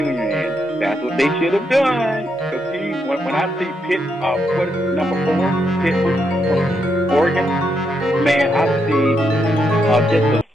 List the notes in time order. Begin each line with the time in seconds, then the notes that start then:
0.05 D#5
0.17 C#5 A#5
0.30 D#3 A#4
0.43 F4
0.57 D#5
0.69 D#4
0.83 C#4
0.95 D#4
1.09 F3 F5
1.21 D#3 F#4 A#5 C#6
1.47 F#3 D#5
1.74 D#4 A#5
1.87 C#3 F4
2.00 F5
2.13 D#5
2.26 C#5 A#5
2.39 D#3 A#4
2.52 F4
2.65 D#5
2.78 D#4
2.91 C#4
3.04 D#4
3.17 F3 F5
3.30 D#3 F#4 A#5 C#6
3.56 F#3 D#5
3.82 D#4 A#5
3.95 C#3 F4
4.08 F5
4.21 F#2 C#5 A#5
4.35 F3 A#4
4.47 C#3 A#4 C5 C6
4.60 F#4
4.74 F4 C#5
4.87 F6
5.00 C4 C#4 F#5
5.13 C#3 A#4
5.26 F3 C#4 F5 A#5
5.39 C#3 A#5
5.52 F#4 C#6
5.66 F#3
5.78 C#3 F5
5.91 C4 A#4 C5
6.04 C3 C#4 C6
6.17 F4 F5
6.30 C#5 A#5
6.43 F3 A#4
6.56 C#3 A#4 C5 C6
6.70 F#4
6.83 F4 C#5
6.96 F6
7.09 C4 C#4 F#5
7.22 C#3 A#4
7.35 F3 C#4 F5 A#5
7.48 C#3 A#5
7.61 F#4 C#6
7.74 F#3
7.87 C#3 F5
8.00 C4 A#4 C5
8.13 C3 C#4 C6
8.26 F4 F5
8.39 A2 C#5 G#5
8.52 E3 A4
8.65 D#3 G#4 C#5 A5
8.78 G#4
8.91 E4 C#5 C#6
9.04 D#6
9.17 C#4 D#4 E5
9.30 D#3 A4
9.44 E3 D#4 D#5 G#5
9.57 D#3 G#5 A5
9.69 E3 G#4 C#6
9.83 G#3 C#5
9.96 D#3 D#5
10.08 C#4 A4
10.22 C#3 D#4 A5
10.35 E4 D#5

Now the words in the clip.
in. That's what they should have done. Because he, when, when I see Pitt, uh, what is number four, Pittman from Mhm. Oregon, man, I see uh, just a